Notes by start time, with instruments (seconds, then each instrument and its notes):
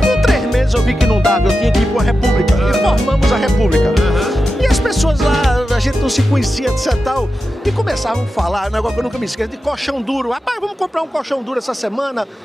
0.02 nylon-string guitar D#5, closed hi-hat, high conga, low conga
0.16 fingered electric bass G#1, low conga
0.27 grand piano A#3 C4 D#4 G4, kick, snare, closed hi-hat, muted conga
0.40 muted fingered electric bass stroke, low conga
0.52 fingered electric bass G#1, closed hi-hat, low conga
0.76 fingered electric bass G#1, grand piano A#3 C4 D#4 G4, nylon-string guitar C#5, closed hi-hat
0.90 low conga
1.01 fingered electric bass G#1, nylon-string guitar D#5, kick, closed hi-hat, muted conga, high conga, low conga
1.24 grand piano G#3 A#3 D#4 F4, nylon-string guitar F5, closed hi-hat
1.38 fingered electric bass G#1
1.49 nylon-string guitar D#5, closed hi-hat, high conga, low conga
1.63 fingered electric bass G#1, low conga
1.74 grand piano G#3 A#3 D#4 G4, nylon-string guitar G#4, kick, snare, closed hi-hat, muted conga
1.87 muted fingered electric bass stroke, low conga
1.99 fingered electric bass G#1, closed hi-hat, high conga, low conga
2.09 nylon-string guitar G4
2.23 fingered electric bass G#1, grand piano G#3 A#3 D#4 G4, nylon-string guitar B4, closed hi-hat
2.37 low conga
2.48 fingered electric bass G#1, kick, closed hi-hat, muted conga, high conga, low conga
2.73 grand piano G#3 A#3 D#4 F#4, nylon-string guitar D#5, closed hi-hat
2.86 fingered electric bass G#1
2.98 nylon-string guitar C#5, closed hi-hat, high conga, low conga
3.11 fingered electric bass G#1, low conga
3.22 grand piano G#3 A#3 D#4 G#4, nylon-string guitar C#5, kick, snare, closed hi-hat, muted conga
3.36 muted fingered electric bass stroke, low conga
3.47 fingered electric bass G#1, nylon-string guitar B4, closed hi-hat, high conga, low conga
3.72 fingered electric bass G#1, grand piano G#3 A#3 D#4 F#4, nylon-string guitar A#4, closed hi-hat
3.85 low conga
3.97 fingered electric bass G#1, nylon-string guitar G#4, kick, closed hi-hat, muted conga, high conga
4.21 grand piano A#3 C4 D#4 G4, closed hi-hat
4.35 fingered electric bass G#1, low conga
4.46 closed hi-hat, high conga, low conga
4.60 fingered electric bass G#1, low conga
4.69 grand piano A#3 C4 D#4 G4, kick, snare, closed hi-hat, muted conga, low conga
4.84 muted fingered electric bass stroke
4.95 fingered electric bass G#1, closed hi-hat, high conga
5.19 fingered electric bass G#1, grand piano A#3 C4 D#4 G#4, snare, low conga
5.32 snare, low conga
5.43 fingered electric bass G#1, kick, closed hi-hat
5.68 fingered electric bass G1, nylon-string guitar C5, closed hi-hat
5.93 fingered electric bass G1, grand piano A#3 C4 D#4 G4, nylon-string guitar G#4, closed hi-hat
6.06 muted fingered electric bass stroke
6.17 fingered electric bass G#2, snare, closed hi-hat
6.30 grand piano A#3 C4 D#4 F4
6.42 fingered electric bass G#1, grand piano A#3 C4 D#4 G4, closed hi-hat
6.67 fingered electric bass G#1, nylon-string guitar C5, closed hi-hat
6.91 fingered electric bass G#1, nylon-string guitar G#4, kick, closed hi-hat
7.16 fingered electric bass G1, closed hi-hat
7.41 fingered electric bass G1, grand piano A#3 C4 D#4 F4, closed hi-hat
7.54 muted fingered electric bass stroke
7.65 fingered electric bass G#2, kick, snare, closed hi-hat
7.79 grand piano A#3 C4 D#4 G4
7.90 fingered electric bass G#1, grand piano A#3 C4 D#4 G#4, nylon-string guitar C5, closed hi-hat
8.14 fingered electric bass G#2, nylon-string guitar C#5, closed hi-hat
8.39 fingered electric bass C#2, kick, closed hi-hat, muted conga, high conga
8.64 fingered electric bass C2, closed hi-hat
8.88 fingered electric bass C2, grand piano G#3 C4 D#4 F4, nylon-string guitar D#5, closed hi-hat
9.01 muted fingered electric bass stroke, low conga
9.12 fingered electric bass C#3, nylon-string guitar C5, snare, closed hi-hat, muted conga, high conga
9.24 grand piano G#3 C4 D#4 F4, low conga
9.37 fingered electric bass C#2, grand piano C3 G#3 D#4 F4, closed hi-hat
9.62 fingered electric bass C#2, nylon-string guitar C#5, closed hi-hat
9.75 low conga
9.87 fingered electric bass C#2, kick, closed hi-hat, muted conga, high conga, low conga
9.99 low conga
10.12 fingered electric bass C2, closed hi-hat
10.34 fingered electric bass C2, grand piano G#3 C4 D#4 G#4, closed hi-hat
10.49 muted fingered electric bass stroke, low conga
10.60 fingered electric bass C#3, kick, snare, muted conga, high conga
10.71 grand piano G#3 C4 D#4 F4, snare
10.84 fingered electric bass C#2, grand piano G#3 C4 D#4 G4, low conga
10.99 snare
11.09 fingered electric bass C#2, floor tom
11.22 floor tom, low conga